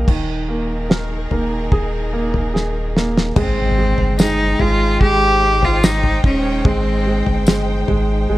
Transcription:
Already playing: grand piano D#5
0.07 sub bass D#1, string section D#3 D#4 G#4 A#4, grand piano D#3, kick, floor tom, crash
0.49 grand piano A#3
0.90 grand piano A#4, snare
1.31 sub bass D#1, grand piano A#3, floor tom
1.72 sub bass D#1, grand piano G#4, kick, floor tom
2.13 grand piano A#3
2.34 floor tom
2.54 grand piano G#4, snare
2.96 grand piano A#3, snare
3.17 snare
3.36 sub bass G#1, grand piano G#3, string section G#3 D#4 C5 G5, cello C4, kick, floor tom, crash, impact
3.78 grand piano G#3
3.98 sub bass G1, floor tom
4.19 grand piano G#3, cello D#4, snare, tambourine
4.59 sub bass G#1, grand piano G#3, cello F4, floor tom
5.01 sub bass G#1, grand piano G#3, cello G4, kick
5.62 cello F4, floor tom
5.83 cello D#4, snare, tambourine
6.03 floor tom
6.24 sub bass D#1, cello C#4, kick
6.65 sub bass G#1, grand piano G#3, cello C4, kick, floor tom
7.07 grand piano G#3
7.26 sub bass G1, floor tom
7.46 grand piano G#3, snare, tambourine
7.88 sub bass G#1, grand piano G#3, floor tom
8.29 sub bass G#1, grand piano G#3

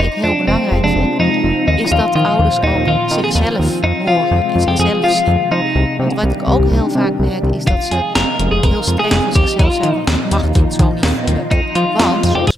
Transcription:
0.00 string machine C3 F3 G#3 C4 F4, clean electric guitar D#4
0.23 analog synth bass F2, clean electric guitar D4
0.47 analog synth bass F1, clean electric guitar C4
0.71 analog synth bass F1
0.83 analog synth bass F1, clean electric guitar D4
0.95 analog synth bass F1
1.19 analog synth bass F2, clean electric guitar D#4
1.43 analog synth bass F1
1.67 analog synth bass D#2, string machine A#2 D#3, clean electric guitar D#4
1.91 analog synth bass D#2, clean electric guitar F4
2.15 analog synth bass D#3, clean electric guitar F4
2.39 analog synth bass D#2
2.63 analog synth bass D#2, clean electric guitar D#4
2.75 analog synth bass D#2
2.87 analog synth bass D#2, clean electric guitar F4
3.11 analog synth bass D#3
3.24 clean electric guitar G#4
3.35 analog synth bass D#2, clean electric guitar A#4
3.59 analog synth bass D#2
3.83 analog synth bass F2, string machine C3 F3 G#3, clean electric guitar D#4
4.07 analog synth bass F3, clean electric guitar F4
4.31 analog synth bass F2
4.55 analog synth bass F2
4.67 analog synth bass F2, clean electric guitar G4
4.79 analog synth bass F2, clean electric guitar G#4
5.03 analog synth bass F3, clean electric guitar F4
5.27 analog synth bass F2
5.51 analog synth bass F3, clean electric guitar D#4
5.75 analog synth bass C2, string machine D#3 G3 D4 G4
5.99 analog synth bass C3
6.23 analog synth bass C2
6.47 analog synth bass C2
6.59 analog synth bass C2
6.71 analog synth bass C2
6.95 analog synth bass C3
7.19 analog synth bass C2
7.43 analog synth bass C2
7.67 analog synth bass F1, string machine F3 G#3 D#4 F4, clean electric guitar F4, kick, closed hi-hat
7.91 analog synth bass F2, clean electric guitar G#4, closed hi-hat
8.15 analog synth bass F1, clean electric guitar A#4, snare, closed hi-hat
8.39 analog synth bass F1, closed hi-hat
8.51 analog synth bass F1, clean electric guitar G#4
8.63 analog synth bass F1, clean electric guitar A#4, kick, closed hi-hat
8.87 analog synth bass F2, closed hi-hat
8.99 clean electric guitar G#4
9.11 analog synth bass F1, snare, closed hi-hat
9.35 analog synth bass D#2, string machine A#2 D#3 F3 F4, clean electric guitar G4, kick, closed hi-hat
9.59 analog synth bass D#2, clean electric guitar F4, kick, closed hi-hat
9.83 analog synth bass D#3, closed hi-hat
10.07 analog synth bass D#2, snare, closed hi-hat
10.31 analog synth bass D#2, closed hi-hat
10.43 analog synth bass D#2
10.55 analog synth bass D#2, kick, closed hi-hat
10.79 analog synth bass D#3, kick, closed hi-hat
11.03 analog synth bass D#2, snare, closed hi-hat
11.28 analog synth bass D#2, closed hi-hat
11.51 analog synth bass F2, string machine C3 G#3, clean electric guitar D#4, kick, closed hi-hat
11.75 analog synth bass F3, clean electric guitar F4, closed hi-hat
11.99 analog synth bass F2, snare, closed hi-hat
12.23 analog synth bass F2, closed hi-hat
12.35 analog synth bass F2, clean electric guitar G4
12.47 analog synth bass F2, clean electric guitar G#4, kick, closed hi-hat

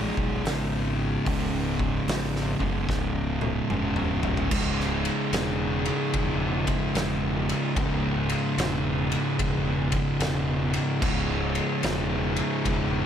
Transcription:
Already playing: fingered electric bass A1, distorted electric guitar C#2 G#2 C#3
0.17 fingered electric bass B1, kick
0.45 fingered electric bass G#1, distorted electric guitar C#2 G#2, snare, open hi-hat
0.49 distorted electric guitar C#3
1.25 fingered electric bass C#1, distorted electric guitar C#2 G#2, kick, open hi-hat
1.30 distorted electric guitar C#3
1.79 kick
2.07 fingered electric bass G#1, snare, open hi-hat
2.36 snare
2.60 fingered electric bass F#1, distorted electric guitar G#2 C#3, kick
2.64 distorted electric guitar C#2
2.89 fingered electric bass C#1, kick, snare
3.41 high tom
3.70 fingered electric bass E1, distorted electric guitar C#2 G#2 C#3, mid tom
3.96 mid tom
4.23 fingered electric bass E1, floor tom
4.37 floor tom
4.51 fingered electric bass C#1, distorted electric guitar C#2 G#2 C#3, kick, crash
4.80 snare
5.05 ride
5.32 fingered electric bass E1, snare, ride
5.86 ride
6.14 fingered electric bass E1, kick, ride
6.67 kick, ride
6.95 fingered electric bass E1, snare, ride
7.49 ride
7.75 fingered electric bass C#1, distorted electric guitar C#2 G#2, kick, ride
7.79 distorted electric guitar C#3
8.29 ride
8.57 fingered electric bass E1, snare, ride
9.12 ride
9.39 fingered electric bass E1, kick, ride
9.92 kick, ride
10.20 fingered electric bass E1, snare, ride
10.74 ride
11.02 fingered electric bass C#1, distorted electric guitar C#2 G#2 C#3, kick, crash
11.55 ride
11.83 fingered electric bass E1, snare, ride
12.36 ride
12.65 fingered electric bass E1, kick, ride

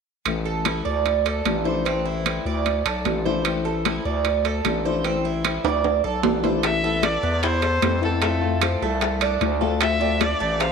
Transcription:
0.25 fm bass A1, nylon-string guitar E3 A3 C4 E4, high conga, high timbale
0.45 cuban tres A4, high conga
0.65 nylon-string guitar E3 A3 C4 E4, cuban tres E4, high conga, high timbale
0.85 fm bass D2, cuban tres D5
1.05 muted nylon-string guitar stroke, high conga, high timbale
1.25 cuban tres A4, high conga, high timbale
1.45 fm bass A1, nylon-string guitar F3 A3 D4 E4, high conga, high timbale, low timbale
1.64 nylon-string guitar F3 A3 D4 E4, cuban tres C5, high conga
1.85 nylon-string guitar E3 A3 C4 E4, cuban tres C4, high conga, high timbale
2.05 cuban tres E4, high conga
2.25 nylon-string guitar E3 A3 C4 E4, high conga, high timbale
2.45 fm bass D2, cuban tres D5, high conga
2.66 muted nylon-string guitar stroke, high conga, high timbale
2.86 fm bass B1, cuban tres A4, high conga, high timbale
3.05 fm bass A1, nylon-string guitar F3 A3 D4 E4, high conga, high timbale, low timbale
3.25 nylon-string guitar F3 A3 D4 E4, cuban tres C5, high conga
3.45 nylon-string guitar E3 A3 C4 E4, high conga, high timbale
3.65 cuban tres A4, high conga
3.85 nylon-string guitar E3 A3 C4 E4, cuban tres E4, high conga, high timbale
4.05 fm bass D2, cuban tres D5
4.25 muted nylon-string guitar stroke, high conga, high timbale
4.45 cuban tres A4, high conga, high timbale
4.64 fm bass A1, nylon-string guitar F3 A3 D4 E4, high conga, high timbale, low timbale
4.85 nylon-string guitar F3 A3 D4 E4, cuban tres C5, high conga
5.04 nylon-string guitar E3 A3 C4 E4, cuban tres C4, high conga, high timbale
5.25 cuban tres E4, high conga
5.44 nylon-string guitar E3 A3 C4 E4, high conga, high timbale
5.64 fm bass D2, cuban tres D5, high conga, high timbale
5.84 muted nylon-string guitar stroke, high conga, high timbale
6.04 fm bass B1, cuban tres A4, high conga
6.23 fm bass A1, nylon-string guitar F3 A3 D4 E4, high conga, low timbale
6.43 nylon-string guitar F3 A3 D4 E4, cuban tres C5, high conga, low timbale
6.63 nylon-string guitar C3 E3 A3 B3 E4, violin E5, high bongo, high conga, high timbale
6.83 nylon-string guitar E3 A3 B3 E4, cuban tres A4, high conga
7.03 violin D5, high bongo, high conga, high timbale
7.23 fm bass E2, cuban tres B3, high bongo
7.43 cuban tres E4, violin C5, muted nylon-string guitar stroke, high bongo, high conga, high timbale
7.62 cuban tres A4, high bongo, high conga, high timbale
7.82 fm bass F2, nylon-string guitar E3 A3 B3 E4, high bongo, low bongo, high conga, high timbale, low timbale
8.01 nylon-string guitar E3 A3 B3 E4, cuban tres A4, violin A4, high bongo, high conga
8.21 nylon-string guitar D3 A3 C4 F4, cuban tres A3, high bongo, high conga, high timbale
8.41 nylon-string guitar A3 C4 F4, high conga
8.62 cuban tres C4, high bongo, high conga, high timbale
8.82 fm bass C2, cuban tres A3, high bongo, high conga
9.01 muted nylon-string guitar stroke, high bongo, high conga, high timbale
9.21 cuban tres D4, high bongo, high conga, high timbale
9.41 fm bass D2, nylon-string guitar D3 A3 C4 F4, high bongo, low bongo, high conga, high timbale
9.61 nylon-string guitar A3 C4 F4, cuban tres A4, high bongo, high conga
9.80 nylon-string guitar D3 A3 C4 F4, violin E5, high bongo, high conga, high timbale
10.00 nylon-string guitar A3 C4 F4, cuban tres D4, high conga
10.21 violin D5, high bongo, high conga, high timbale
10.40 fm bass A1, cuban tres A3, high bongo
10.60 cuban tres C4, violin F5, muted nylon-string guitar stroke, high bongo, high conga, high timbale

